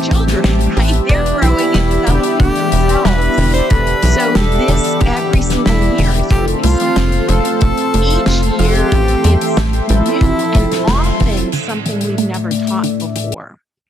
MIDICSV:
0, 0, Header, 1, 7, 480
1, 0, Start_track
1, 0, Tempo, 652174
1, 805, Time_signature, 4, 2, 24, 8
1, 9820, End_track
2, 0, Start_track
2, 0, Title_t, "Analog synth pad"
2, 0, Program_c, 0, 89
2, 0, Note_on_c, 0, 67, 82
2, 0, Note_on_c, 0, 72, 79
2, 0, Note_on_c, 0, 76, 80
2, 0, Note_on_c, 0, 81, 96
2, 776, Note_off_c, 0, 72, 0
2, 786, Note_off_c, 0, 81, 0
2, 804, Note_on_c, 0, 74, 77
2, 804, Note_on_c, 0, 83, 95
2, 4615, Note_off_c, 0, 74, 0
2, 4615, Note_off_c, 0, 83, 0
2, 4616, Note_off_c, 0, 67, 0
2, 4616, Note_off_c, 0, 76, 0
2, 4645, Note_on_c, 0, 72, 81
2, 4645, Note_on_c, 0, 77, 81
2, 4645, Note_on_c, 0, 84, 97
2, 4646, Note_on_c, 0, 69, 87
2, 6546, Note_off_c, 0, 72, 0
2, 6546, Note_off_c, 0, 77, 0
2, 6565, Note_on_c, 0, 76, 80
2, 6566, Note_on_c, 0, 79, 76
2, 7497, Note_off_c, 0, 84, 0
2, 7516, Note_off_c, 0, 79, 0
2, 7526, Note_on_c, 0, 84, 93
2, 8456, Note_off_c, 0, 69, 0
2, 8466, Note_off_c, 0, 76, 0
2, 8476, Note_off_c, 0, 84, 0
2, 8485, Note_on_c, 0, 45, 79
2, 8485, Note_on_c, 0, 57, 73
2, 8485, Note_on_c, 0, 74, 73
2, 8485, Note_on_c, 0, 76, 87
2, 9820, Note_off_c, 0, 45, 0
2, 9820, Note_off_c, 0, 57, 0
2, 9820, Note_off_c, 0, 74, 0
2, 9820, Note_off_c, 0, 76, 0
2, 9820, End_track
3, 0, Start_track
3, 0, Title_t, "Tenor saxophone"
3, 0, Program_c, 1, 66
3, 805, Note_on_c, 1, 62, 100
3, 1028, Note_off_c, 1, 62, 0
3, 1045, Note_on_c, 1, 64, 109
3, 1526, Note_on_c, 1, 67, 100
3, 1537, Note_off_c, 1, 64, 0
3, 1761, Note_off_c, 1, 67, 0
3, 1765, Note_on_c, 1, 67, 108
3, 2244, Note_on_c, 1, 71, 115
3, 2255, Note_off_c, 1, 67, 0
3, 2599, Note_off_c, 1, 71, 0
3, 2604, Note_on_c, 1, 72, 110
3, 2724, Note_on_c, 1, 71, 119
3, 2735, Note_off_c, 1, 72, 0
3, 3204, Note_on_c, 1, 69, 110
3, 3215, Note_off_c, 1, 71, 0
3, 3685, Note_on_c, 1, 67, 110
3, 3696, Note_off_c, 1, 69, 0
3, 3966, Note_off_c, 1, 67, 0
3, 4165, Note_on_c, 1, 64, 98
3, 4500, Note_off_c, 1, 64, 0
3, 4645, Note_on_c, 1, 67, 99
3, 4753, Note_off_c, 1, 67, 0
3, 4885, Note_on_c, 1, 65, 111
3, 5365, Note_on_c, 1, 69, 102
3, 5376, Note_off_c, 1, 65, 0
3, 5602, Note_off_c, 1, 69, 0
3, 5606, Note_on_c, 1, 69, 114
3, 6056, Note_off_c, 1, 69, 0
3, 6086, Note_on_c, 1, 65, 94
3, 6194, Note_off_c, 1, 65, 0
3, 6326, Note_on_c, 1, 67, 111
3, 7057, Note_off_c, 1, 67, 0
3, 7286, Note_on_c, 1, 64, 97
3, 8216, Note_off_c, 1, 64, 0
3, 9820, End_track
4, 0, Start_track
4, 0, Title_t, "Analog polysynth"
4, 0, Program_c, 2, 90
4, 0, Note_on_c, 2, 52, 98
4, 0, Note_on_c, 2, 57, 86
4, 0, Note_on_c, 2, 60, 90
4, 0, Note_on_c, 2, 67, 107
4, 301, Note_off_c, 2, 52, 0
4, 301, Note_off_c, 2, 57, 0
4, 301, Note_off_c, 2, 60, 0
4, 301, Note_off_c, 2, 67, 0
4, 325, Note_on_c, 2, 52, 87
4, 325, Note_on_c, 2, 57, 77
4, 325, Note_on_c, 2, 60, 77
4, 325, Note_on_c, 2, 67, 97
4, 536, Note_off_c, 2, 52, 0
4, 536, Note_off_c, 2, 57, 0
4, 536, Note_off_c, 2, 60, 0
4, 536, Note_off_c, 2, 67, 0
4, 565, Note_on_c, 2, 52, 77
4, 565, Note_on_c, 2, 57, 72
4, 565, Note_on_c, 2, 60, 71
4, 565, Note_on_c, 2, 71, 88
4, 706, Note_off_c, 2, 52, 0
4, 706, Note_off_c, 2, 57, 0
4, 706, Note_off_c, 2, 60, 0
4, 706, Note_off_c, 2, 71, 0
4, 805, Note_on_c, 2, 59, 81
4, 805, Note_on_c, 2, 62, 77
4, 805, Note_on_c, 2, 67, 96
4, 806, Note_on_c, 2, 52, 85
4, 1136, Note_off_c, 2, 59, 0
4, 1136, Note_off_c, 2, 67, 0
4, 1137, Note_off_c, 2, 52, 0
4, 1137, Note_off_c, 2, 62, 0
4, 1164, Note_on_c, 2, 52, 96
4, 1164, Note_on_c, 2, 62, 87
4, 1164, Note_on_c, 2, 67, 101
4, 1165, Note_on_c, 2, 59, 87
4, 1496, Note_off_c, 2, 52, 0
4, 1496, Note_off_c, 2, 59, 0
4, 1496, Note_off_c, 2, 62, 0
4, 1496, Note_off_c, 2, 67, 0
4, 1525, Note_on_c, 2, 52, 92
4, 1525, Note_on_c, 2, 59, 85
4, 1525, Note_on_c, 2, 62, 87
4, 1525, Note_on_c, 2, 67, 100
4, 2696, Note_off_c, 2, 52, 0
4, 2696, Note_off_c, 2, 59, 0
4, 2696, Note_off_c, 2, 62, 0
4, 2696, Note_off_c, 2, 67, 0
4, 2724, Note_on_c, 2, 59, 84
4, 2724, Note_on_c, 2, 62, 83
4, 2725, Note_on_c, 2, 52, 91
4, 2725, Note_on_c, 2, 69, 98
4, 3056, Note_off_c, 2, 52, 0
4, 3056, Note_off_c, 2, 59, 0
4, 3056, Note_off_c, 2, 62, 0
4, 3056, Note_off_c, 2, 69, 0
4, 3085, Note_on_c, 2, 52, 76
4, 3085, Note_on_c, 2, 59, 68
4, 3085, Note_on_c, 2, 62, 68
4, 3085, Note_on_c, 2, 67, 82
4, 3416, Note_off_c, 2, 52, 0
4, 3416, Note_off_c, 2, 59, 0
4, 3416, Note_off_c, 2, 62, 0
4, 3416, Note_off_c, 2, 67, 0
4, 3445, Note_on_c, 2, 52, 96
4, 3445, Note_on_c, 2, 62, 88
4, 3445, Note_on_c, 2, 67, 109
4, 3446, Note_on_c, 2, 59, 90
4, 4616, Note_off_c, 2, 52, 0
4, 4616, Note_off_c, 2, 62, 0
4, 4616, Note_off_c, 2, 67, 0
4, 4617, Note_off_c, 2, 59, 0
4, 4645, Note_on_c, 2, 53, 85
4, 4645, Note_on_c, 2, 57, 78
4, 4645, Note_on_c, 2, 60, 78
4, 4645, Note_on_c, 2, 69, 96
4, 4976, Note_off_c, 2, 53, 0
4, 4976, Note_off_c, 2, 57, 0
4, 4976, Note_off_c, 2, 60, 0
4, 4976, Note_off_c, 2, 69, 0
4, 5005, Note_on_c, 2, 53, 91
4, 5005, Note_on_c, 2, 57, 86
4, 5005, Note_on_c, 2, 60, 87
4, 5005, Note_on_c, 2, 69, 107
4, 5336, Note_off_c, 2, 57, 0
4, 5336, Note_off_c, 2, 60, 0
4, 5336, Note_off_c, 2, 69, 0
4, 5337, Note_off_c, 2, 53, 0
4, 5365, Note_on_c, 2, 53, 92
4, 5365, Note_on_c, 2, 57, 84
4, 5365, Note_on_c, 2, 60, 86
4, 5365, Note_on_c, 2, 69, 107
4, 6536, Note_off_c, 2, 53, 0
4, 6536, Note_off_c, 2, 57, 0
4, 6536, Note_off_c, 2, 60, 0
4, 6536, Note_off_c, 2, 69, 0
4, 6565, Note_on_c, 2, 52, 92
4, 6565, Note_on_c, 2, 57, 83
4, 6565, Note_on_c, 2, 60, 81
4, 6565, Note_on_c, 2, 69, 102
4, 6896, Note_off_c, 2, 52, 0
4, 6896, Note_off_c, 2, 69, 0
4, 6897, Note_off_c, 2, 57, 0
4, 6897, Note_off_c, 2, 60, 0
4, 6925, Note_on_c, 2, 52, 75
4, 6926, Note_on_c, 2, 57, 69
4, 6926, Note_on_c, 2, 60, 68
4, 6926, Note_on_c, 2, 67, 80
4, 7257, Note_off_c, 2, 52, 0
4, 7257, Note_off_c, 2, 57, 0
4, 7257, Note_off_c, 2, 60, 0
4, 7257, Note_off_c, 2, 67, 0
4, 7285, Note_on_c, 2, 53, 97
4, 7285, Note_on_c, 2, 60, 89
4, 7286, Note_on_c, 2, 64, 89
4, 7286, Note_on_c, 2, 69, 104
4, 8456, Note_off_c, 2, 53, 0
4, 8456, Note_off_c, 2, 60, 0
4, 8457, Note_off_c, 2, 64, 0
4, 8457, Note_off_c, 2, 69, 0
4, 9820, End_track
5, 0, Start_track
5, 0, Title_t, "Synth arpeggio sound"
5, 0, Program_c, 3, 84
5, 84, Note_on_c, 3, 69, 77
5, 312, Note_off_c, 3, 69, 0
5, 324, Note_on_c, 3, 55, 79
5, 495, Note_off_c, 3, 55, 0
5, 564, Note_on_c, 3, 67, 78
5, 793, Note_off_c, 3, 67, 0
5, 804, Note_on_c, 3, 50, 84
5, 1033, Note_off_c, 3, 50, 0
5, 1045, Note_on_c, 3, 52, 80
5, 1147, Note_off_c, 3, 52, 0
5, 1285, Note_on_c, 3, 55, 104
5, 1387, Note_off_c, 3, 55, 0
5, 1525, Note_on_c, 3, 50, 78
5, 1627, Note_off_c, 3, 50, 0
5, 1764, Note_on_c, 3, 50, 84
5, 1993, Note_off_c, 3, 50, 0
5, 2005, Note_on_c, 3, 52, 75
5, 2107, Note_off_c, 3, 52, 0
5, 2245, Note_on_c, 3, 55, 102
5, 2348, Note_off_c, 3, 55, 0
5, 2485, Note_on_c, 3, 50, 76
5, 2588, Note_off_c, 3, 50, 0
5, 2725, Note_on_c, 3, 50, 86
5, 2953, Note_off_c, 3, 50, 0
5, 2964, Note_on_c, 3, 52, 81
5, 3067, Note_off_c, 3, 52, 0
5, 3204, Note_on_c, 3, 55, 109
5, 3307, Note_off_c, 3, 55, 0
5, 3444, Note_on_c, 3, 50, 79
5, 3547, Note_off_c, 3, 50, 0
5, 3685, Note_on_c, 3, 50, 85
5, 3913, Note_off_c, 3, 50, 0
5, 3925, Note_on_c, 3, 52, 75
5, 4027, Note_off_c, 3, 52, 0
5, 4165, Note_on_c, 3, 55, 101
5, 4267, Note_off_c, 3, 55, 0
5, 4405, Note_on_c, 3, 50, 79
5, 4507, Note_off_c, 3, 50, 0
5, 4645, Note_on_c, 3, 53, 85
5, 4873, Note_off_c, 3, 53, 0
5, 4885, Note_on_c, 3, 57, 81
5, 4987, Note_off_c, 3, 57, 0
5, 5125, Note_on_c, 3, 60, 106
5, 5227, Note_off_c, 3, 60, 0
5, 5365, Note_on_c, 3, 53, 79
5, 5468, Note_off_c, 3, 53, 0
5, 5605, Note_on_c, 3, 53, 83
5, 5833, Note_off_c, 3, 53, 0
5, 5845, Note_on_c, 3, 57, 77
5, 5947, Note_off_c, 3, 57, 0
5, 6084, Note_on_c, 3, 60, 100
5, 6187, Note_off_c, 3, 60, 0
5, 6325, Note_on_c, 3, 53, 77
5, 6427, Note_off_c, 3, 53, 0
5, 6565, Note_on_c, 3, 52, 89
5, 6793, Note_off_c, 3, 52, 0
5, 6805, Note_on_c, 3, 55, 84
5, 6908, Note_off_c, 3, 55, 0
5, 7045, Note_on_c, 3, 57, 107
5, 7147, Note_off_c, 3, 57, 0
5, 7286, Note_on_c, 3, 52, 78
5, 7388, Note_off_c, 3, 52, 0
5, 7525, Note_on_c, 3, 52, 85
5, 7753, Note_off_c, 3, 52, 0
5, 7766, Note_on_c, 3, 53, 75
5, 7868, Note_off_c, 3, 53, 0
5, 8005, Note_on_c, 3, 57, 99
5, 8108, Note_off_c, 3, 57, 0
5, 8246, Note_on_c, 3, 52, 78
5, 8348, Note_off_c, 3, 52, 0
5, 8485, Note_on_c, 3, 50, 80
5, 8713, Note_off_c, 3, 50, 0
5, 8726, Note_on_c, 3, 52, 74
5, 8828, Note_off_c, 3, 52, 0
5, 8965, Note_on_c, 3, 57, 96
5, 9068, Note_off_c, 3, 57, 0
5, 9205, Note_on_c, 3, 50, 73
5, 9307, Note_off_c, 3, 50, 0
5, 9445, Note_on_c, 3, 50, 77
5, 9673, Note_off_c, 3, 50, 0
5, 9685, Note_on_c, 3, 52, 72
5, 9787, Note_off_c, 3, 52, 0
5, 9820, End_track
6, 0, Start_track
6, 0, Title_t, "Analog synth bass"
6, 0, Program_c, 4, 38
6, 83, Note_on_c, 4, 33, 92
6, 260, Note_off_c, 4, 33, 0
6, 326, Note_on_c, 4, 33, 88
6, 501, Note_off_c, 4, 33, 0
6, 565, Note_on_c, 4, 33, 91
6, 741, Note_off_c, 4, 33, 0
6, 805, Note_on_c, 4, 28, 103
6, 981, Note_off_c, 4, 28, 0
6, 1045, Note_on_c, 4, 35, 85
6, 1133, Note_off_c, 4, 35, 0
6, 1285, Note_on_c, 4, 28, 97
6, 1461, Note_off_c, 4, 28, 0
6, 1525, Note_on_c, 4, 28, 98
6, 1613, Note_off_c, 4, 28, 0
6, 1765, Note_on_c, 4, 28, 96
6, 1853, Note_off_c, 4, 28, 0
6, 2005, Note_on_c, 4, 28, 92
6, 2181, Note_off_c, 4, 28, 0
6, 2245, Note_on_c, 4, 28, 90
6, 2421, Note_off_c, 4, 28, 0
6, 2485, Note_on_c, 4, 28, 91
6, 2661, Note_off_c, 4, 28, 0
6, 2729, Note_on_c, 4, 28, 101
6, 2903, Note_off_c, 4, 28, 0
6, 2965, Note_on_c, 4, 35, 81
6, 3053, Note_off_c, 4, 35, 0
6, 3206, Note_on_c, 4, 28, 98
6, 3382, Note_off_c, 4, 28, 0
6, 3446, Note_on_c, 4, 28, 100
6, 3534, Note_off_c, 4, 28, 0
6, 3689, Note_on_c, 4, 28, 99
6, 3775, Note_off_c, 4, 28, 0
6, 3926, Note_on_c, 4, 28, 93
6, 4102, Note_off_c, 4, 28, 0
6, 4166, Note_on_c, 4, 28, 91
6, 4342, Note_off_c, 4, 28, 0
6, 4406, Note_on_c, 4, 28, 89
6, 4582, Note_off_c, 4, 28, 0
6, 4641, Note_on_c, 4, 29, 102
6, 4819, Note_off_c, 4, 29, 0
6, 4885, Note_on_c, 4, 36, 84
6, 4973, Note_off_c, 4, 36, 0
6, 5126, Note_on_c, 4, 29, 98
6, 5302, Note_off_c, 4, 29, 0
6, 5365, Note_on_c, 4, 29, 100
6, 5453, Note_off_c, 4, 29, 0
6, 5606, Note_on_c, 4, 29, 95
6, 5694, Note_off_c, 4, 29, 0
6, 5845, Note_on_c, 4, 29, 94
6, 6021, Note_off_c, 4, 29, 0
6, 6084, Note_on_c, 4, 29, 91
6, 6261, Note_off_c, 4, 29, 0
6, 6324, Note_on_c, 4, 29, 90
6, 6501, Note_off_c, 4, 29, 0
6, 6565, Note_on_c, 4, 33, 107
6, 6741, Note_off_c, 4, 33, 0
6, 6804, Note_on_c, 4, 40, 82
6, 6892, Note_off_c, 4, 40, 0
6, 7044, Note_on_c, 4, 33, 98
6, 7221, Note_off_c, 4, 33, 0
6, 7284, Note_on_c, 4, 33, 98
6, 7373, Note_off_c, 4, 33, 0
6, 7515, Note_on_c, 4, 29, 81
6, 7608, Note_off_c, 4, 29, 0
6, 7764, Note_on_c, 4, 29, 102
6, 7853, Note_off_c, 4, 29, 0
6, 8004, Note_on_c, 4, 29, 94
6, 8181, Note_off_c, 4, 29, 0
6, 8247, Note_on_c, 4, 29, 88
6, 8422, Note_off_c, 4, 29, 0
6, 9820, End_track
7, 0, Start_track
7, 0, Title_t, "Drums"
7, 82, Note_on_c, 9, 36, 122
7, 87, Note_on_c, 9, 42, 85
7, 156, Note_off_c, 9, 36, 0
7, 161, Note_off_c, 9, 42, 0
7, 203, Note_on_c, 9, 38, 41
7, 208, Note_on_c, 9, 42, 62
7, 276, Note_off_c, 9, 38, 0
7, 282, Note_off_c, 9, 42, 0
7, 324, Note_on_c, 9, 38, 126
7, 324, Note_on_c, 9, 42, 73
7, 398, Note_off_c, 9, 38, 0
7, 398, Note_off_c, 9, 42, 0
7, 446, Note_on_c, 9, 42, 44
7, 520, Note_off_c, 9, 42, 0
7, 566, Note_on_c, 9, 46, 89
7, 639, Note_off_c, 9, 46, 0
7, 687, Note_on_c, 9, 42, 62
7, 761, Note_off_c, 9, 42, 0
7, 805, Note_on_c, 9, 36, 118
7, 805, Note_on_c, 9, 42, 67
7, 878, Note_off_c, 9, 42, 0
7, 879, Note_off_c, 9, 36, 0
7, 927, Note_on_c, 9, 42, 45
7, 1001, Note_off_c, 9, 42, 0
7, 1049, Note_on_c, 9, 42, 95
7, 1123, Note_off_c, 9, 42, 0
7, 1167, Note_on_c, 9, 42, 69
7, 1240, Note_off_c, 9, 42, 0
7, 1282, Note_on_c, 9, 38, 126
7, 1282, Note_on_c, 9, 42, 61
7, 1356, Note_off_c, 9, 38, 0
7, 1356, Note_off_c, 9, 42, 0
7, 1405, Note_on_c, 9, 42, 49
7, 1478, Note_off_c, 9, 42, 0
7, 1521, Note_on_c, 9, 42, 91
7, 1595, Note_off_c, 9, 42, 0
7, 1645, Note_on_c, 9, 42, 65
7, 1719, Note_off_c, 9, 42, 0
7, 1764, Note_on_c, 9, 42, 61
7, 1765, Note_on_c, 9, 36, 118
7, 1838, Note_off_c, 9, 36, 0
7, 1838, Note_off_c, 9, 42, 0
7, 1880, Note_on_c, 9, 42, 41
7, 1954, Note_off_c, 9, 42, 0
7, 2002, Note_on_c, 9, 42, 98
7, 2076, Note_off_c, 9, 42, 0
7, 2128, Note_on_c, 9, 42, 64
7, 2202, Note_off_c, 9, 42, 0
7, 2245, Note_on_c, 9, 38, 112
7, 2247, Note_on_c, 9, 42, 71
7, 2319, Note_off_c, 9, 38, 0
7, 2320, Note_off_c, 9, 42, 0
7, 2366, Note_on_c, 9, 42, 42
7, 2440, Note_off_c, 9, 42, 0
7, 2485, Note_on_c, 9, 46, 80
7, 2559, Note_off_c, 9, 46, 0
7, 2608, Note_on_c, 9, 42, 69
7, 2682, Note_off_c, 9, 42, 0
7, 2724, Note_on_c, 9, 42, 68
7, 2729, Note_on_c, 9, 36, 110
7, 2798, Note_off_c, 9, 42, 0
7, 2802, Note_off_c, 9, 36, 0
7, 2846, Note_on_c, 9, 42, 42
7, 2920, Note_off_c, 9, 42, 0
7, 2963, Note_on_c, 9, 42, 102
7, 3036, Note_off_c, 9, 42, 0
7, 3090, Note_on_c, 9, 42, 66
7, 3163, Note_off_c, 9, 42, 0
7, 3203, Note_on_c, 9, 38, 106
7, 3203, Note_on_c, 9, 42, 65
7, 3276, Note_off_c, 9, 42, 0
7, 3277, Note_off_c, 9, 38, 0
7, 3325, Note_on_c, 9, 42, 45
7, 3399, Note_off_c, 9, 42, 0
7, 3446, Note_on_c, 9, 42, 103
7, 3520, Note_off_c, 9, 42, 0
7, 3564, Note_on_c, 9, 42, 60
7, 3638, Note_off_c, 9, 42, 0
7, 3684, Note_on_c, 9, 42, 63
7, 3689, Note_on_c, 9, 36, 107
7, 3758, Note_off_c, 9, 42, 0
7, 3763, Note_off_c, 9, 36, 0
7, 3802, Note_on_c, 9, 42, 45
7, 3876, Note_off_c, 9, 42, 0
7, 3926, Note_on_c, 9, 36, 109
7, 3926, Note_on_c, 9, 42, 89
7, 3999, Note_off_c, 9, 36, 0
7, 3999, Note_off_c, 9, 42, 0
7, 4048, Note_on_c, 9, 38, 38
7, 4049, Note_on_c, 9, 42, 67
7, 4122, Note_off_c, 9, 38, 0
7, 4123, Note_off_c, 9, 42, 0
7, 4164, Note_on_c, 9, 38, 123
7, 4168, Note_on_c, 9, 42, 70
7, 4238, Note_off_c, 9, 38, 0
7, 4242, Note_off_c, 9, 42, 0
7, 4283, Note_on_c, 9, 42, 43
7, 4356, Note_off_c, 9, 42, 0
7, 4403, Note_on_c, 9, 46, 94
7, 4477, Note_off_c, 9, 46, 0
7, 4519, Note_on_c, 9, 42, 70
7, 4593, Note_off_c, 9, 42, 0
7, 4641, Note_on_c, 9, 36, 123
7, 4646, Note_on_c, 9, 42, 72
7, 4714, Note_off_c, 9, 36, 0
7, 4720, Note_off_c, 9, 42, 0
7, 4767, Note_on_c, 9, 42, 45
7, 4840, Note_off_c, 9, 42, 0
7, 4883, Note_on_c, 9, 42, 103
7, 4957, Note_off_c, 9, 42, 0
7, 5003, Note_on_c, 9, 42, 65
7, 5077, Note_off_c, 9, 42, 0
7, 5124, Note_on_c, 9, 38, 110
7, 5124, Note_on_c, 9, 42, 69
7, 5197, Note_off_c, 9, 42, 0
7, 5198, Note_off_c, 9, 38, 0
7, 5241, Note_on_c, 9, 42, 44
7, 5315, Note_off_c, 9, 42, 0
7, 5362, Note_on_c, 9, 42, 95
7, 5436, Note_off_c, 9, 42, 0
7, 5483, Note_on_c, 9, 42, 67
7, 5556, Note_off_c, 9, 42, 0
7, 5599, Note_on_c, 9, 42, 62
7, 5606, Note_on_c, 9, 36, 126
7, 5672, Note_off_c, 9, 42, 0
7, 5680, Note_off_c, 9, 36, 0
7, 5723, Note_on_c, 9, 42, 50
7, 5796, Note_off_c, 9, 42, 0
7, 5843, Note_on_c, 9, 42, 101
7, 5917, Note_off_c, 9, 42, 0
7, 5964, Note_on_c, 9, 42, 62
7, 6037, Note_off_c, 9, 42, 0
7, 6080, Note_on_c, 9, 38, 108
7, 6081, Note_on_c, 9, 42, 70
7, 6154, Note_off_c, 9, 38, 0
7, 6154, Note_off_c, 9, 42, 0
7, 6203, Note_on_c, 9, 42, 47
7, 6276, Note_off_c, 9, 42, 0
7, 6321, Note_on_c, 9, 46, 102
7, 6395, Note_off_c, 9, 46, 0
7, 6443, Note_on_c, 9, 42, 75
7, 6516, Note_off_c, 9, 42, 0
7, 6564, Note_on_c, 9, 42, 72
7, 6565, Note_on_c, 9, 36, 106
7, 6638, Note_off_c, 9, 42, 0
7, 6639, Note_off_c, 9, 36, 0
7, 6684, Note_on_c, 9, 42, 50
7, 6758, Note_off_c, 9, 42, 0
7, 6802, Note_on_c, 9, 42, 95
7, 6876, Note_off_c, 9, 42, 0
7, 6928, Note_on_c, 9, 42, 67
7, 7002, Note_off_c, 9, 42, 0
7, 7045, Note_on_c, 9, 38, 123
7, 7045, Note_on_c, 9, 42, 75
7, 7118, Note_off_c, 9, 38, 0
7, 7118, Note_off_c, 9, 42, 0
7, 7162, Note_on_c, 9, 42, 43
7, 7236, Note_off_c, 9, 42, 0
7, 7279, Note_on_c, 9, 42, 96
7, 7352, Note_off_c, 9, 42, 0
7, 7402, Note_on_c, 9, 42, 62
7, 7476, Note_off_c, 9, 42, 0
7, 7514, Note_on_c, 9, 36, 111
7, 7524, Note_on_c, 9, 42, 63
7, 7588, Note_off_c, 9, 36, 0
7, 7597, Note_off_c, 9, 42, 0
7, 7647, Note_on_c, 9, 42, 52
7, 7720, Note_off_c, 9, 42, 0
7, 7763, Note_on_c, 9, 42, 98
7, 7764, Note_on_c, 9, 36, 117
7, 7836, Note_off_c, 9, 42, 0
7, 7838, Note_off_c, 9, 36, 0
7, 7887, Note_on_c, 9, 42, 66
7, 7889, Note_on_c, 9, 38, 37
7, 7960, Note_off_c, 9, 42, 0
7, 7962, Note_off_c, 9, 38, 0
7, 8004, Note_on_c, 9, 38, 117
7, 8008, Note_on_c, 9, 42, 70
7, 8078, Note_off_c, 9, 38, 0
7, 8081, Note_off_c, 9, 42, 0
7, 8124, Note_on_c, 9, 42, 45
7, 8198, Note_off_c, 9, 42, 0
7, 8243, Note_on_c, 9, 46, 96
7, 8248, Note_on_c, 9, 36, 62
7, 8317, Note_off_c, 9, 46, 0
7, 8321, Note_off_c, 9, 36, 0
7, 8369, Note_on_c, 9, 42, 77
7, 8443, Note_off_c, 9, 42, 0
7, 8480, Note_on_c, 9, 49, 72
7, 8485, Note_on_c, 9, 42, 59
7, 8553, Note_off_c, 9, 49, 0
7, 8559, Note_off_c, 9, 42, 0
7, 8604, Note_on_c, 9, 42, 45
7, 8678, Note_off_c, 9, 42, 0
7, 8727, Note_on_c, 9, 42, 86
7, 8800, Note_off_c, 9, 42, 0
7, 8838, Note_on_c, 9, 42, 61
7, 8912, Note_off_c, 9, 42, 0
7, 8965, Note_on_c, 9, 42, 61
7, 9038, Note_off_c, 9, 42, 0
7, 9083, Note_on_c, 9, 42, 45
7, 9156, Note_off_c, 9, 42, 0
7, 9208, Note_on_c, 9, 42, 83
7, 9281, Note_off_c, 9, 42, 0
7, 9327, Note_on_c, 9, 42, 59
7, 9400, Note_off_c, 9, 42, 0
7, 9448, Note_on_c, 9, 42, 65
7, 9521, Note_off_c, 9, 42, 0
7, 9567, Note_on_c, 9, 42, 41
7, 9641, Note_off_c, 9, 42, 0
7, 9683, Note_on_c, 9, 42, 85
7, 9757, Note_off_c, 9, 42, 0
7, 9820, End_track
0, 0, End_of_file